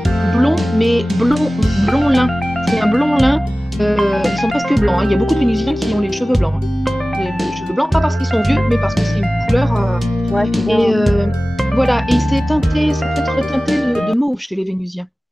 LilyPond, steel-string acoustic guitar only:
\new Staff \with { instrumentName = "Steel-string acoustic guitar" } { \time 3/4 \key f \major \tempo 4 = 114 << { <a c' a'>4. c'4 a'8 | <f a c' a'>8 a'8 a8 c'8 a'8 c'8~ | c'8 a'8 a8 c'8 a'8 c'8~ | c'8 e'8 c'8 e'8 e'8 e'8 |
r8 g'8 c'8 e'4. | r8 a'8 a8 ees'8 a'8 ees'8 | r8 f'8 bes8 d'4. | r8 a'8 a8 c'4. |
r8 g'8 ees'8 g'4. | } \\ { f,4 f4 c4 | f,4 f4 c4 | f,4 f4 c4 | c4 e4 g,4 |
c4 e4 d8 e8 | f,4 f4 c4 | bes,4 f4 a,8 g,8 | f,4 f4 c8 d8 |
ees4 bes4 ees8 f8 | } >> }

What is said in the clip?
blonds, mais blond, blond lin. C'est un blond lin. Euh, ils sont presque blancs. Hein. Il y a beaucoup de Vénusiens qui ont les cheveux blancs. Hein. Les, cheveux blancs, pas parce qu'ils sont vieux, mais parce que c'est une couleur. Euh, ouais, c'est bien. Et voilà, et c'est teinté, ça peut être teinté de mauve chez les Vénusiens